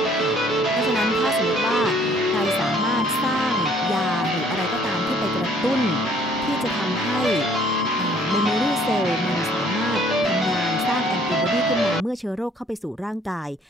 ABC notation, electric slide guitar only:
X:1
M:4/4
L:1/16
Q:1/4=100
K:Dmix
V:1 name="Electric slide guitar"
e A B A e A B A e A B A F4 | d =f c'4 z c' ^f8 | z16 | d =f c'4 z c' ^f8 |
z2 B d e f6 e e2 d B |]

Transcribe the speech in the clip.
ค่ะ เพราะฉะนั้นถ้าสมมติว่าใครสามารถสร้างยาหรืออะไรก็ตามที่ไปกระตุ้นที่จะทำให้ memory cell มันสามารถทำงานสร้างแอนติบอดีขึ้นมาเมื่อเชื้อโรคเข้าไปสู่ร่างกาย